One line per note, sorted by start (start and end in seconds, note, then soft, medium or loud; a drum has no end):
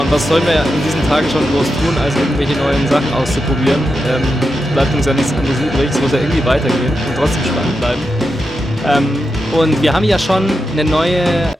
0.04 0.24 G1 medium
0.04 0.24 D3 medium
0.04 0.27 G3 loud
0.04 kick loud
0.08 0.22 G2 medium
0.08 crash medium
0.23 0.44 G1 loud
0.23 0.99 G2 medium
0.23 0.84 D3 loud
0.27 0.80 G3 loud
0.27 crash medium
0.45 0.63 G1 medium
0.45 crash medium
0.55 kick medium
0.64 1.00 G1 loud
0.64 snare loud
0.64 crash medium
0.81 1.00 G3 medium
0.81 crash medium
0.86 1.02 D3 medium
0.99 1.20 D1 medium
0.99 1.38 D2 medium
0.99 1.23 A2 loud
0.99 kick loud
0.99 snare medium
1.04 1.19 D3 loud
1.20 1.39 D1 medium
1.20 1.44 D3 medium
1.20 snare medium
1.25 1.42 A2 medium
1.40 1.58 F1 medium
1.40 1.76 D2 medium
1.40 1.63 A2 medium
1.40 snare medium
1.45 1.59 D3 medium
1.60 1.78 D1 medium
1.60 1.77 D3 medium
1.60 snare loud
1.64 1.79 A2 medium
1.78 1.87 D1 loud
1.78 1.87 D2 loud
1.78 kick loud
1.78 crash loud
1.78 crash medium
1.88 2.05 D1 medium
1.88 2.03 D2 medium
1.97 kick medium
1.97 crash medium
2.06 2.15 D1 medium
2.06 2.16 D2 medium
2.15 2.24 F1 loud
2.15 2.25 F2 loud
2.15 snare loud
2.15 crash medium
2.26 2.43 D1 medium
2.26 2.41 D2 medium
2.35 kick medium
2.35 crash medium
2.44 2.53 D1 loud
2.44 2.54 D2 loud
2.54 2.71 D1 medium
2.54 2.69 D2 medium
2.54 crash medium
2.72 2.81 A1 medium
2.72 2.81 A2 loud
2.72 kick medium
2.72 crash medium
2.82 2.91 D1 medium
2.82 2.91 D2 medium
2.91 muted picked electric bass stroke soft
2.91 muted distorted electric guitar stroke medium
2.91 snare loud
2.91 crash medium
3.01 3.09 D1 loud
3.01 3.09 D2 loud
3.09 3.19 D1 medium
3.09 3.18 D2 medium
3.09 crash medium
3.19 3.28 D1 medium
3.19 3.27 D2 medium
3.28 3.37 D1 loud
3.28 3.37 D2 loud
3.28 kick loud
3.28 crash medium
3.39 3.56 D1 medium
3.39 3.53 D2 medium
3.47 kick medium
3.47 crash medium
3.58 3.67 D1 medium
3.58 3.67 D2 medium
3.66 3.76 F1 loud
3.66 3.76 F2 loud
3.66 snare loud
3.66 crash medium
3.77 3.95 D1 medium
3.77 3.92 D2 medium
3.86 kick medium
3.86 crash medium
3.95 4.05 D1 loud
3.95 4.02 D2 loud
4.03 4.23 D1 medium
4.03 4.19 D2 medium
4.03 crash medium
4.23 4.32 A1 loud
4.23 4.31 A2 loud
4.23 kick medium
4.23 crash medium
4.31 4.42 D1 medium
4.31 4.40 D2 medium
4.41 muted distorted electric guitar stroke medium
4.41 muted picked electric bass stroke soft
4.41 snare loud
4.41 crash medium
4.51 4.60 D1 loud
4.51 4.59 D2 loud
4.60 4.69 D1 medium
4.60 4.67 D2 medium
4.60 crash medium
4.68 4.79 D1 medium
4.68 4.77 D2 medium
4.78 4.88 D1 loud
4.78 4.87 D2 loud
4.78 kick loud
4.78 crash medium
4.88 5.07 D1 medium
4.88 5.04 D2 medium
4.99 kick medium
4.99 crash medium
5.07 5.16 D1 medium
5.07 5.16 D2 medium
5.17 5.25 F1 loud
5.17 5.26 F2 loud
5.17 snare loud
5.17 crash medium
5.25 5.44 D1 medium
5.25 5.42 D2 medium
5.37 kick medium
5.37 crash medium
5.45 5.54 D1 loud
5.45 5.52 D2 loud
5.54 5.73 D1 medium
5.54 5.70 D2 medium
5.54 crash medium
5.72 5.82 A1 loud
5.72 5.82 A2 loud
5.72 kick medium
5.72 crash medium
5.82 5.92 D1 medium
5.82 5.90 D2 medium
5.91 muted distorted electric guitar stroke medium
5.91 muted picked electric bass stroke soft
5.91 crash medium
5.95 snare loud
6.00 6.09 D1 loud
6.00 6.09 D2 loud
6.09 6.19 D1 medium
6.09 6.19 D2 medium
6.09 crash medium
6.20 6.30 D1 medium
6.20 6.29 D2 medium
6.30 6.38 D1 loud
6.30 6.38 D2 loud
6.30 kick loud
6.30 crash medium
6.39 6.57 D1 medium
6.39 6.55 D2 medium
6.50 kick loud
6.50 crash medium
6.58 6.66 D1 medium
6.58 6.68 D2 medium
6.67 6.76 F1 medium
6.67 6.77 F2 loud
6.67 snare loud
6.67 crash medium
6.77 6.95 D1 medium
6.77 6.93 D2 medium
6.88 kick medium
6.88 crash medium
6.96 7.05 D1 loud
6.96 7.05 D2 loud
7.06 7.24 D1 medium
7.06 7.22 D2 medium
7.06 crash medium
7.25 7.35 A1 loud
7.25 7.33 A2 loud
7.25 kick medium
7.25 crash medium
7.33 7.62 F1 loud
7.33 7.62 F2 loud
7.45 snare medium
7.62 7.73 D1 loud
7.62 7.72 D2 loud
7.62 floor tom loud
7.72 7.82 A1 medium
7.72 7.80 A2 loud
7.80 7.95 D1 medium
7.80 7.98 D2 medium
7.80 7.99 A2 medium
7.80 8.00 D3 medium
7.80 kick loud
7.80 ride medium
8.00 8.14 D1 medium
8.00 8.18 D2 medium
8.00 8.18 A2 medium
8.00 ride medium
8.19 8.44 D1 medium
8.19 8.37 D2 medium
8.19 8.37 A2 medium
8.19 snare loud
8.19 ride medium
8.38 8.55 D2 medium
8.38 8.56 A2 medium
8.38 8.57 D3 medium
8.38 kick medium
8.38 ride medium
8.56 8.71 D1 medium
8.56 8.75 D2 medium
8.56 8.75 A2 medium
8.56 kick medium
8.56 ride medium
8.77 8.90 A1 medium
8.77 8.94 D2 medium
8.77 8.94 A2 medium
8.77 ride medium
8.95 9.13 D2 medium
8.95 9.10 D2 medium
8.95 9.13 A2 medium
8.95 snare loud
8.95 ride medium
9.14 9.28 D1 medium
9.14 9.31 D2 medium
9.14 9.32 A2 medium
9.14 ride medium
9.32 9.47 D1 medium
9.32 9.51 D2 medium
9.32 9.52 A2 medium
9.32 9.53 D3 loud
9.32 kick loud
9.32 ride medium
9.52 9.66 D1 medium
9.52 9.70 D2 medium
9.52 9.71 A2 medium
9.52 ride medium
9.63 snare soft
9.71 9.96 D1 medium
9.71 9.90 D2 medium
9.71 9.90 A2 medium
9.71 snare loud
9.71 ride medium
9.91 10.08 D2 medium
9.91 10.09 A2 medium
9.91 kick medium
9.91 ride medium
10.09 10.24 D1 medium
10.09 10.28 D2 medium
10.09 10.29 A2 loud
10.09 10.29 D3 medium
10.09 kick medium
10.09 ride medium
10.30 10.42 A1 medium
10.30 10.46 D2 medium
10.30 10.47 A2 medium
10.30 ride medium
10.47 10.66 D2 medium
10.47 10.61 D2 medium
10.47 10.66 A2 medium
10.47 snare loud
10.47 ride loud
10.67 10.80 D1 medium
10.67 10.85 D2 medium
10.67 10.85 A2 medium
10.67 ride medium
10.86 10.99 G1 medium
10.86 11.05 G2 medium
10.86 11.05 D3 medium
10.86 11.05 G3 loud
10.86 kick loud
10.86 ride medium
11.06 11.19 G1 medium
11.06 11.23 G2 medium
11.06 11.23 D3 medium
11.06 ride medium
11.25 11.51 G1 medium
11.25 11.42 G2 medium
11.25 11.43 D3 medium
11.25 snare loud
11.25 ride loud
11.44 11.53 G2 medium
11.44 11.53 D3 medium
11.44 11.53 G3 medium
11.44 kick medium
11.44 ride medium